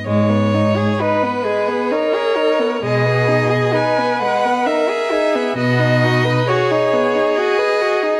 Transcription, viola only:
\new Staff \with { instrumentName = "Viola" } { \time 3/4 \key gis \minor \tempo 4 = 66 r4 b'8 gis'8 ais'4 | gis'4 b'4 ais'8 gis'8 | fis'8 dis'8 gis'2 | }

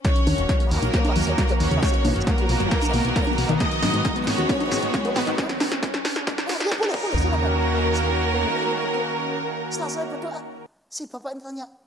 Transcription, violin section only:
\new Staff \with { instrumentName = "Violin section" } { \time 4/4 \key ees \minor \tempo 4 = 135 <des' des''>4. <bes bes'>2 <des' des''>8~ | <des' des''>4 <ais ais'>2. | <ees' ees''>4. <des' des''>2 <ces' ces''>8 | r2. r8 bes'8~ |
bes'1~ | bes'1 | }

